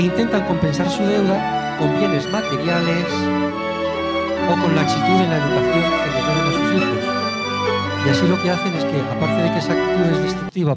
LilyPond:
<<
  \new Staff \with { instrumentName = "Violin section" } { \time 4/4 \key d \major \tempo 4 = 138 ais''8. gis''16 ais''8. gis''16 fis''8 g''8 a''8 b''8 | a''8 d'''8 fis'''8 d'''8 e'''4 d'''8 b''8 | cis'''8. b''16 cis'''8. b''16 a''8 b''8 d'''8 cis'''8 | \key b \minor b''4 cis'''4 d'''4. e'''8 |
d'''4. cis'''8 b''4 d'''4 | e''4 cis'''8 a''8 b''8. g''16 fis''8. d''16 | }
  \new Staff \with { instrumentName = "Violin section" } { \time 4/4 \key d \major cis''2. fis''4 | e''4 d''2. | cis''2 d''4 fis''4 | \key b \minor e''2. d''4~ |
d''4 b'4 d''2 | cis''4 e''4 e''4 d''4 | }
  \new Staff \with { instrumentName = "Viola section" } { \time 4/4 \key d \major << { fis'4 e'2 d'4 | fis'4 fis'4 b'4 a'4 | a'4 g'4 fis'4 e'4 | \key b \minor d'8 fis'8 e'8 d'8 d'8 e'8 fis'4 |
g'4 g'8 a'8 b'4 g'4 | g'4 g'4 fis'4 fis'8 g'8 | } \\ { dis'4 cis'4 b4 e'4 | d'4 a4 b8 cis'8 d'4 | e'4 e'4 d'4 cis'4 | b2 b4 d'8 cis'8 |
b8 a8 b4 d'8 cis'8 b4 | cis'4 cis'4 d'4 d'4 | } >> }
  \new Staff \with { instrumentName = "Cello section" } { \clef bass \time 4/4 \key d \major cis2 d2 | d2. fis,4 | e,2 fis,4 a,4 | \key b \minor b,2. a,4 |
g,1 | a,2 b,2 | }
  \new Staff \with { instrumentName = "Double bass section" } { \clef bass \time 4/4 \key d \major cis,2 d,2 | d,2. fis,,4 | e,,2 fis,,4 a,,4 | \key b \minor b,,2. a,,4 |
g,,1 | a,,2 b,,2 | }
>>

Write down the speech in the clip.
intentan compensar su deuda con bienes materiales o con la actitud en la educación que les deben a sus hijos. Y así lo que hacen es que, aparte de que esa actitud es destructiva